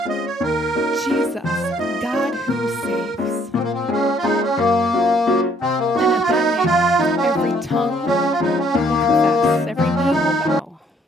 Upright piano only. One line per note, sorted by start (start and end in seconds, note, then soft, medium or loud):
0.05 0.23 G#3 medium
0.05 0.23 C4 soft
0.05 0.23 C#4 soft
0.05 0.23 F4 medium
0.40 0.66 D#2 medium
0.75 0.93 A#3 medium
0.75 0.93 C#4 soft
0.75 0.93 D#4 medium
0.75 0.93 F#4 medium
1.10 1.27 A#3 medium
1.10 1.27 C#4 medium
1.10 1.27 D#4 medium
1.10 1.27 F#4 medium
1.44 1.69 F2 medium
1.78 1.95 A3 medium
1.78 1.95 C4 soft
1.78 1.96 D#4 soft
1.78 1.96 F4 medium
2.13 2.30 A3 medium
2.13 2.30 C4 medium
2.13 2.30 D#4 medium
2.13 2.30 F4 medium
2.48 2.74 A#2 medium
2.82 3.00 G#3 medium
2.82 3.00 A#3 medium
2.82 3.00 C#4 medium
2.82 3.00 F4 medium
3.18 3.36 G#3 medium
3.18 3.36 A#3 medium
3.18 3.36 C#4 medium
3.18 3.36 F4 medium
3.54 3.80 A#2 medium
3.88 4.06 G#3 medium
3.88 4.06 A#3 medium
3.88 4.06 C#4 soft
3.88 4.06 F4 medium
3.88 4.06 G#4 medium
4.23 4.41 G#3 medium
4.23 4.41 A#3 medium
4.23 4.41 C#4 medium
4.23 4.41 F4 medium
4.23 4.41 G#4 medium
4.57 4.84 F#2 medium
4.93 5.11 F#3 medium
4.93 5.11 A#3 medium
4.93 5.11 C#4 medium
4.93 5.11 F4 medium
4.93 5.11 F#4 medium
5.27 5.45 F#3 medium
5.27 5.45 A#3 medium
5.27 5.45 C#4 medium
5.27 5.45 F4 medium
5.27 5.45 F#4 medium
5.61 5.87 C3 medium
5.95 6.13 F#3 medium
5.95 6.13 A#3 medium
5.95 6.13 C4 medium
5.95 6.13 D#4 medium
5.95 6.13 F#4 medium
6.29 6.47 F#3 medium
6.29 6.47 A#3 medium
6.29 6.47 C4 medium
6.29 6.47 D#4 medium
6.29 6.47 F#4 medium
6.64 6.90 F2 medium
6.99 7.17 F3 medium
6.99 7.17 A3 medium
6.99 7.17 C4 medium
6.99 7.17 D#4 medium
6.99 7.17 F4 medium
7.35 7.53 F3 medium
7.35 7.53 A3 medium
7.35 7.53 C4 medium
7.35 7.53 D#4 medium
7.35 7.53 F4 medium
7.70 7.96 C#3 medium
8.06 8.23 F3 medium
8.06 8.23 G#3 medium
8.06 8.23 C4 soft
8.06 8.23 C#4 soft
8.06 8.23 F4 medium
8.40 8.57 F3 medium
8.40 8.57 G#3 medium
8.40 8.57 C4 medium
8.40 8.57 C#4 medium
8.40 8.58 F4 medium
8.75 9.00 D#2 medium
9.09 9.26 D#3 medium
9.09 9.26 F#3 medium
9.09 9.26 A#3 medium
9.09 9.26 C#4 medium
9.09 9.26 D#4 medium
9.43 9.60 D#3 medium
9.43 9.60 F#3 medium
9.43 9.60 A#3 medium
9.43 9.61 C#4 medium
9.43 9.60 D#4 medium
9.79 10.04 F2 medium
10.11 10.29 D#3 medium
10.11 10.29 F3 medium
10.11 10.29 A3 medium
10.11 10.29 C4 medium
10.11 10.29 D#4 medium
10.45 10.59 D#3 medium
10.45 10.59 F3 medium
10.45 10.59 A3 medium
10.45 10.59 C4 medium
10.45 10.59 D#4 medium